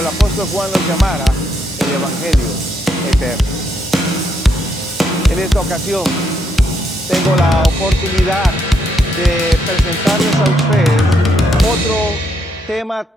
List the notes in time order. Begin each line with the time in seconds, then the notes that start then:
0.21 kick, open hi-hat
0.47 open hi-hat
0.74 snare, open hi-hat
1.00 kick, snare, open hi-hat
1.26 kick, open hi-hat
1.53 open hi-hat
1.80 snare, open hi-hat
2.06 open hi-hat
2.33 kick, open hi-hat
2.60 open hi-hat
2.86 snare, open hi-hat
3.13 kick, open hi-hat
3.40 kick, open hi-hat
3.66 open hi-hat
3.93 snare, open hi-hat
4.07 snare
4.19 open hi-hat
4.45 kick, open hi-hat
4.72 open hi-hat
4.99 snare, open hi-hat
5.25 kick, snare, open hi-hat
5.51 kick, open hi-hat
5.78 open hi-hat
6.06 snare
6.19 snare
6.32 open hi-hat
6.58 kick, open hi-hat
6.85 open hi-hat
7.13 snare
7.25 high tom
7.38 mid tom
7.52 floor tom
7.65 kick, crash
7.92 kick, crash
8.06 crash
8.18 kick, crash
8.32 crash
8.45 kick, crash
8.59 crash
8.72 kick, crash
8.86 crash
8.99 kick, crash
9.12 crash
9.25 kick, crash
9.39 crash
9.52 kick, crash
9.66 crash
9.79 kick, crash
9.92 crash
10.07 snare
10.20 snare
10.33 high tom
10.46 high tom
10.59 high tom
10.73 mid tom
10.86 mid tom
10.99 mid tom
11.12 mid tom
11.25 mid tom
11.39 floor tom
11.53 floor tom
11.60 kick, snare, crash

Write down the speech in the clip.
el apóstol Juan lo llamara, el Evangelio eterno. En esta ocasión, tengo la oportunidad de presentarles a ustedes otro tema